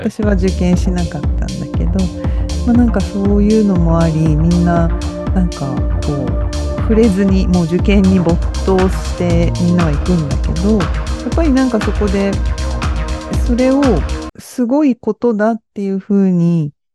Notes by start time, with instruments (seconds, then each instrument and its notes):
0.22 acid bass D2, analog synth pad F3 D4 C5, kick
0.35 acid bass F2
0.48 acid bass D2, open hi-hat
0.61 acid bass C2
0.73 acid bass F2, kick
0.86 acid bass F3
0.98 acid bass D2, open hi-hat
1.23 acid bass D2, kick
1.48 open hi-hat
1.74 kick
1.87 acid bass F2
1.99 acid bass D2, open hi-hat
2.24 acid bass D2, kick
2.37 acid bass F2
2.49 acid bass D2, open hi-hat
2.63 acid bass C2
2.75 acid bass F2, kick
2.88 acid bass F3
3.00 acid bass D2, open hi-hat
3.25 acid bass D2, kick
3.50 open hi-hat
3.75 kick
3.89 acid bass F2
4.01 acid bass D2, open hi-hat
4.26 acid bass D2, analog synth pad D5, kick
4.39 acid bass F2
4.51 acid bass D2, open hi-hat
4.64 acid bass C2
4.76 acid bass F2, kick
4.89 acid bass F3
5.01 acid bass D2, open hi-hat
5.27 acid bass D2, kick
5.52 open hi-hat
5.77 kick
5.90 acid bass F2
6.02 acid bass D2, open hi-hat
6.28 acid bass D2, kick
6.41 acid bass F2
6.53 acid bass D2, open hi-hat
6.66 acid bass C2
6.78 acid bass F2, kick
6.91 acid bass F3
7.03 acid bass D2, open hi-hat
7.28 acid bass D2, kick
7.54 acid bass C3, open hi-hat
7.79 kick
7.92 acid bass C2
8.04 acid bass F2, open hi-hat
8.17 acid bass C3
8.29 acid bass C2, analog synth pad A#3 D#4 C5, kick, closed hi-hat
8.42 acid bass D#2, closed hi-hat
8.54 acid bass C2, open hi-hat
8.67 acid bass A#1, closed hi-hat
8.80 acid bass D2, kick, clap, closed hi-hat
8.92 acid bass D#3, closed hi-hat
9.05 acid bass C2, open hi-hat
9.18 closed hi-hat
9.30 acid bass C2, kick, closed hi-hat
9.43 closed hi-hat
9.55 open hi-hat
9.68 closed hi-hat
9.80 kick, clap, closed hi-hat
9.93 acid bass D2, closed hi-hat
10.06 acid bass C2, open hi-hat
10.19 closed hi-hat
10.31 acid bass C2, kick, closed hi-hat
10.44 acid bass D#2, closed hi-hat
10.56 acid bass C2, open hi-hat
10.69 acid bass A#1, closed hi-hat
10.81 acid bass D2, kick, clap, closed hi-hat
10.94 acid bass D#3, closed hi-hat
11.07 acid bass C2, open hi-hat
11.20 closed hi-hat
11.32 acid bass C2, kick, closed hi-hat
11.45 clap, closed hi-hat
11.57 open hi-hat
11.70 closed hi-hat
11.82 kick, clap, closed hi-hat
11.95 acid bass D2, closed hi-hat
12.07 acid bass C2, open hi-hat
12.20 closed hi-hat
12.33 acid bass C2, kick, closed hi-hat
12.46 acid bass D#2, closed hi-hat
12.58 acid bass C2, open hi-hat
12.71 acid bass A#1, closed hi-hat
12.83 acid bass D2, kick, clap, closed hi-hat
12.96 acid bass D#3, closed hi-hat
13.08 acid bass C2, open hi-hat
13.21 closed hi-hat
13.33 acid bass C2, kick, closed hi-hat
13.46 closed hi-hat
13.59 open hi-hat
13.71 closed hi-hat
13.84 kick, clap, closed hi-hat
13.97 acid bass D2, closed hi-hat
14.09 acid bass C2, open hi-hat
14.22 closed hi-hat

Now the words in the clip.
私は受験しなかったんだけど、まあなんかそういうのもあり、みんな、なんか、こう、触れずに、もう受験に没頭してうんみんなは行くんだけど、やっぱりなんかそこで、それをすごいことだっていうふうに